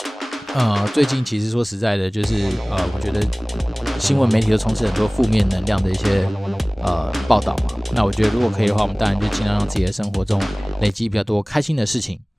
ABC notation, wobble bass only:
X:1
M:4/4
L:1/16
Q:"Swing 16ths" 1/4=110
K:Gm
V:1 name="Wobble bass" clef=bass
G,,, z2 G,,,2 C,,3 z8 | G,,, B,,,3 C,,3 B,,,6 G,,3 | G,,, G,,,2 G,,,4 B,,,6 G,,3 | G,,, B,,,3 C,,3 B,,,6 G,,3 |
G,,, G,,,2 G,,,4 z4 G,, G,,,4 |]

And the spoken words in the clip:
呃最近其实说实在的，就是呃我觉得新闻媒体都充斥很多负面能量的一些呃报道嘛。那我觉得如果可以的话，我们当然就尽量让自己的生活中。累积比较多开心的事情，